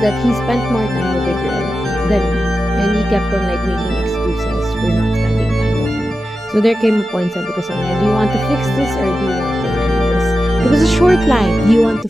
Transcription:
0.00 0.87 C2 loud
0.00 0.87 C3 medium
0.05 0.16 F#5 medium
0.16 0.27 A4 medium
0.29 0.40 D5 medium
0.41 0.52 A4 medium
0.52 0.63 F#5 medium
0.64 0.75 D5 medium
0.77 0.87 A4 medium
0.89 1.82 C2 loud
0.89 1.82 C3 medium
0.89 1.00 A5 loud
1.01 1.12 F#5 medium
1.13 1.24 A4 medium
1.24 1.35 D5 loud
1.36 1.47 A4 medium
1.48 1.59 F#5 loud
1.60 1.71 D5 medium
1.72 1.83 A4 medium
1.85 2.79 A#1 loud
1.85 2.78 A#2 loud
1.85 1.95 G5 loud
1.97 2.08 D5 medium
2.09 2.19 G4 medium
2.20 2.31 D5 medium
2.32 2.43 G4 loud
2.44 2.55 G5 medium
2.56 2.67 D5 medium
2.68 2.79 G4 medium
2.80 3.75 A#1 loud
2.80 3.75 A#2 medium
2.80 2.91 G5 medium
2.93 3.03 D5 medium
3.05 3.16 G4 medium
3.17 3.28 D5 medium
3.29 3.40 G4 medium
3.41 3.52 G5 medium
3.53 3.64 D5 medium
3.65 3.75 G4 medium
3.77 4.73 A1 medium
3.77 4.73 A2 medium
3.77 3.88 A5 loud
3.90 4.01 E5 medium
4.02 4.13 A4 medium
4.14 4.25 D5 medium
4.27 4.38 A4 medium
4.39 4.50 E5 medium
4.51 4.62 D5 medium
4.63 4.74 A4 medium
4.76 5.72 A1 medium
4.76 5.72 A2 medium
4.76 4.87 A5 loud
4.88 5.00 E5 medium
5.01 5.12 A4 medium
5.13 5.24 C#5 medium
5.25 5.36 A4 medium
5.37 5.49 E5 medium
5.50 5.61 C#5 medium
5.62 5.72 A4 medium
5.74 5.85 D2 medium
5.74 5.85 D3 medium
5.74 5.85 A5 loud
5.86 5.97 F5 medium
5.99 6.10 A4 medium
6.11 6.22 D5 medium
6.24 6.35 A4 medium
6.36 6.47 F5 medium
6.49 6.59 D5 medium
6.61 6.71 A4 medium
6.73 6.84 A3 medium
6.73 6.84 A5 medium
6.84 6.95 F5 medium
6.96 7.07 A4 medium
7.09 7.20 D5 medium
7.21 7.32 A4 medium
7.33 7.44 F5 medium
7.46 7.57 D5 medium
7.57 7.68 A4 medium
7.70 8.64 C2 medium
7.70 8.65 C3 medium
7.70 7.81 A5 loud
7.82 7.93 F#5 medium
7.94 8.05 A4 medium
8.06 8.17 D5 medium
8.18 8.29 A4 medium
8.30 8.41 F#5 medium
8.42 8.53 D5 loud
8.54 8.65 A4 medium
8.66 9.60 C2 loud
8.66 9.60 C3 loud
8.66 8.77 A5 medium
8.79 8.89 F#5 loud
8.91 9.02 A4 medium
9.03 9.14 D5 loud
9.16 9.26 A4 medium
9.27 9.38 F#5 medium
9.40 9.50 D5 medium
9.52 9.62 A4 medium
9.64 10.57 A#1 loud
9.64 10.57 A#2 loud
9.64 9.74 G5 loud
9.76 9.86 D5 medium
9.88 9.98 G4 medium
10.00 10.10 D5 medium
10.12 10.22 G4 medium
10.24 10.34 G5 medium
10.35 10.46 D5 loud
10.48 10.58 G4 loud
10.60 11.06 A1 loud
10.60 11.06 A2 loud
10.60 10.70 F5 loud
10.72 10.83 A5 loud
10.84 10.95 F4 medium
10.95 11.06 D5 medium
11.08 11.57 A1 loud
11.08 11.57 A2 loud
11.08 11.19 G5 medium
11.21 11.32 A#5 loud
11.33 11.44 G4 medium
11.45 11.56 C#5 medium
11.58 11.69 D2 medium
11.58 11.69 D3 medium
11.58 11.69 F5 medium
11.71 11.82 A5 loud
11.84 11.95 F4 medium
11.96 12.03 D5 medium

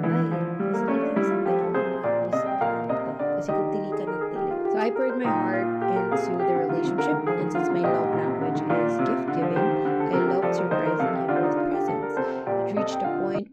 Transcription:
0.03 0.21 E3 medium
0.03 0.87 E4 medium
0.31 0.49 F3 medium
0.59 0.74 G3 medium
0.73 0.88 A#3 medium
0.88 1.06 A3 medium
0.88 1.02 C#4 medium
1.03 1.17 D4 medium
1.16 1.34 G3 medium
1.16 1.31 E4 medium
1.31 1.45 F4 medium
1.45 1.64 F3 medium
1.45 1.60 G4 medium
1.61 1.75 A4 medium
1.74 1.92 C3 medium
1.74 2.58 G#4 medium
1.74 1.92 C5 medium
2.04 2.21 A#2 medium
2.04 2.21 D5 medium
2.33 2.51 C3 medium
2.33 2.46 D#5 medium
2.46 2.60 G5 medium
2.61 2.79 A#2 medium
2.61 3.46 A#4 medium
2.61 2.79 F5 medium
2.89 3.08 C3 medium
2.89 3.08 D#5 medium
3.19 3.38 D3 medium
3.19 3.38 D5 medium
3.48 4.91 D#3 medium
3.48 3.91 G4 medium
3.48 4.91 D#5 medium
3.92 4.06 G#4 medium
4.07 4.21 A#4 medium
4.21 4.36 G#4 medium
4.35 4.50 G4 medium
4.50 4.65 F4 medium
4.65 4.80 G4 medium
4.80 4.95 G#4 medium
4.95 5.10 A#4 medium
5.10 5.24 C5 medium
5.24 6.09 A#2 medium
5.24 5.43 D#4 medium
5.24 6.09 G5 medium
5.53 5.71 F4 medium
5.81 5.96 G4 medium
5.96 6.10 A#4 medium
6.11 6.54 C3 medium
6.11 6.30 G#4 medium
6.11 7.80 F5 medium
6.39 6.58 G4 medium
6.55 6.69 D3 medium
6.69 6.83 D#3 medium
6.69 6.87 F4 medium
6.85 6.98 C3 medium
6.98 7.12 D3 medium
6.98 7.16 A#4 medium
7.12 7.26 D#3 medium
7.26 7.41 F3 medium
7.26 7.44 G#4 medium
7.40 7.55 D#3 medium
7.55 7.69 D3 medium
7.55 7.73 F4 medium
7.69 7.84 C3 medium
7.84 7.98 A#2 medium
7.84 8.67 G4 medium
7.84 8.68 D#5 medium
7.98 8.12 G#2 medium
8.12 8.27 A#2 medium
8.26 8.41 C3 medium
8.41 8.55 D3 medium
8.55 8.69 D#3 medium
8.69 8.88 A#2 medium
8.69 9.54 F4 medium
8.69 9.54 D5 medium
8.99 9.17 C3 loud
9.28 9.42 D3 medium
9.42 9.56 F3 medium
9.56 9.74 D#3 medium
9.56 9.98 G4 medium
9.56 10.40 C5 medium
9.85 10.03 D3 loud
10.00 10.14 A4 medium
10.13 10.31 C3 medium
10.13 10.27 A#4 medium
10.27 10.42 G4 medium
10.42 10.60 F3 medium
10.42 10.57 A4 medium
10.42 10.60 D5 medium
10.58 10.72 A#4 medium
10.71 10.89 D#3 medium
10.71 10.86 C5 medium
10.71 10.90 D#5 medium
10.86 11.00 A#4 medium
10.99 11.18 C3 medium
10.99 11.14 A4 medium
10.99 11.18 F5 medium
11.14 11.29 G4 medium
11.28 12.14 D3 medium
11.28 11.43 F4 medium
11.28 11.36 D5 medium
11.36 11.44 C5 medium
11.43 11.58 D#4 medium
11.43 12.15 D5 medium
11.57 11.72 F4 medium
11.73 11.88 G4 medium
11.88 12.02 A4 medium
12.02 12.17 A#4 medium
12.16 12.35 C3 medium
12.16 12.35 A4 medium
12.16 12.35 C5 medium
12.47 12.64 A#2 medium
12.47 12.65 G4 medium
12.47 12.65 D5 medium
12.77 12.94 C3 medium
12.77 12.94 A4 medium
12.77 12.90 D#5 medium
12.91 13.04 G5 medium
13.04 13.22 D3 medium
13.04 13.39 F4 medium
13.04 13.22 F5 medium
13.34 13.39 D#3 medium
13.34 13.39 D#5 medium

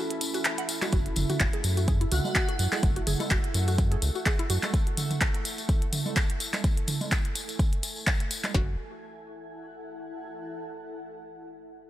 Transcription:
0.00 0.94 C#4 medium
0.00 0.92 E4 medium
0.00 0.93 A4 medium
0.00 0.95 E5 medium
0.00 0.95 B5 medium
0.11 closed hi-hat soft
0.21 closed hi-hat medium
0.21 tambourine medium
0.34 0.38 F#4 medium
0.34 closed hi-hat soft
0.34 tambourine medium
0.44 clap loud
0.44 closed hi-hat medium
0.44 tambourine soft
0.58 0.62 F#5 medium
0.58 closed hi-hat soft
0.69 closed hi-hat medium
0.69 tambourine medium
0.82 0.86 F#4 loud
0.82 clap medium
0.82 closed hi-hat soft
0.82 tambourine soft
0.82 low conga medium
0.92 1.09 F#1 loud
0.92 8.56 A3 medium
0.92 8.53 E4 medium
0.92 0.97 F#4 medium
0.92 8.56 A4 medium
0.92 kick loud
0.92 closed hi-hat medium
0.92 tambourine soft
0.98 8.55 A4 medium
1.06 closed hi-hat soft
1.16 1.25 F#1 medium
1.16 closed hi-hat medium
1.16 high tom medium
1.16 tambourine medium
1.29 1.35 F#4 medium
1.29 closed hi-hat soft
1.29 high tom medium
1.29 tambourine soft
1.40 1.49 F#1 medium
1.40 5.47 F#5 medium
1.40 kick loud
1.40 clap medium
1.40 closed hi-hat medium
1.40 tambourine soft
1.53 1.59 G#4 medium
1.53 closed hi-hat soft
1.64 2.06 F#2 medium
1.64 closed hi-hat medium
1.64 tambourine medium
1.77 1.80 F#4 medium
1.77 closed hi-hat soft
1.77 tambourine medium
1.88 1.93 G#4 medium
1.88 kick loud
1.88 closed hi-hat medium
1.88 tambourine soft
2.01 2.03 E4 loud
2.01 closed hi-hat soft
2.12 2.20 C#2 loud
2.12 2.79 F#4 loud
2.12 2.16 F#4 medium
2.12 closed hi-hat medium
2.12 high tom soft
2.12 tambourine medium
2.25 tambourine medium
2.25 low conga medium
2.35 kick loud
2.35 clap medium
2.35 closed hi-hat medium
2.35 tambourine soft
2.49 2.54 F#4 medium
2.49 closed hi-hat soft
2.59 2.68 F#2 medium
2.59 closed hi-hat medium
2.59 tambourine medium
2.72 2.78 G#4 medium
2.72 clap medium
2.72 closed hi-hat soft
2.72 tambourine medium
2.72 low conga medium
2.83 3.00 F#1 loud
2.83 kick loud
2.83 closed hi-hat medium
2.96 2.99 F#4 medium
2.96 closed hi-hat soft
3.07 3.16 F#1 medium
3.07 3.12 G#4 medium
3.07 closed hi-hat loud
3.07 high tom medium
3.07 tambourine medium
3.20 3.22 E4 loud
3.20 closed hi-hat soft
3.20 tambourine medium
3.20 low conga loud
3.30 3.39 F#1 medium
3.30 3.35 F#4 medium
3.30 kick loud
3.30 clap loud
3.30 closed hi-hat medium
3.30 tambourine soft
3.44 closed hi-hat soft
3.54 3.96 F#2 loud
3.54 closed hi-hat medium
3.54 tambourine medium
3.68 3.73 F#4 medium
3.68 closed hi-hat soft
3.68 tambourine medium
3.78 kick loud
3.78 closed hi-hat medium
3.78 tambourine soft
3.92 3.97 G#4 medium
3.92 closed hi-hat soft
4.02 4.11 C#2 loud
4.02 closed hi-hat medium
4.02 tambourine medium
4.15 4.18 F#4 medium
4.15 tambourine soft
4.26 4.31 G#4 medium
4.26 kick loud
4.26 clap loud
4.26 closed hi-hat medium
4.26 tambourine soft
4.39 4.41 E4 loud
4.39 closed hi-hat soft
4.50 4.58 F#2 medium
4.50 4.54 F#4 medium
4.50 closed hi-hat medium
4.50 tambourine loud
4.63 clap medium
4.63 closed hi-hat soft
4.63 tambourine medium
4.63 low conga medium
4.74 kick loud
4.74 closed hi-hat medium
4.74 tambourine soft
4.87 closed hi-hat soft
4.97 closed hi-hat loud
4.97 high tom medium
4.97 tambourine medium
5.11 closed hi-hat soft
5.11 high tom medium
5.11 tambourine medium
5.21 kick loud
5.21 clap loud
5.21 closed hi-hat medium
5.21 tambourine soft
5.34 8.55 G#5 medium
5.34 closed hi-hat soft
5.45 closed hi-hat loud
5.45 tambourine medium
5.58 closed hi-hat soft
5.58 tambourine medium
5.69 kick loud
5.69 closed hi-hat medium
5.69 tambourine soft
5.82 closed hi-hat soft
5.93 closed hi-hat medium
5.93 high tom medium
5.93 tambourine medium
6.06 tambourine medium
6.06 low conga medium
6.16 kick loud
6.16 clap loud
6.16 closed hi-hat medium
6.16 tambourine soft
6.30 closed hi-hat soft
6.40 closed hi-hat medium
6.40 tambourine loud
6.53 clap medium
6.53 closed hi-hat soft
6.53 tambourine medium
6.53 low conga medium
6.64 kick loud
6.64 closed hi-hat medium
6.64 tambourine soft
6.77 closed hi-hat soft
6.88 closed hi-hat medium
6.88 high tom medium
6.88 tambourine medium
7.01 closed hi-hat soft
7.01 tambourine medium
7.01 low conga medium
7.12 kick loud
7.12 clap medium
7.12 closed hi-hat medium
7.12 tambourine soft
7.25 closed hi-hat soft
7.35 closed hi-hat medium
7.35 tambourine medium
7.49 closed hi-hat soft
7.49 tambourine medium
7.59 kick loud
7.59 closed hi-hat medium
7.59 tambourine soft
7.73 closed hi-hat soft
7.83 closed hi-hat medium
7.83 tambourine loud
7.96 tambourine medium
8.07 kick loud
8.07 clap medium
8.07 closed hi-hat medium
8.07 tambourine soft
8.20 closed hi-hat soft
8.31 closed hi-hat loud
8.31 tambourine loud
8.44 clap medium
8.44 closed hi-hat soft
8.44 tambourine medium
8.44 low conga medium
8.54 8.77 F#1 medium
8.54 10.41 E4 medium
8.54 8.77 F#4 medium
8.54 kick loud
8.54 snare loud
8.62 10.41 A4 medium
8.70 10.41 F#5 medium

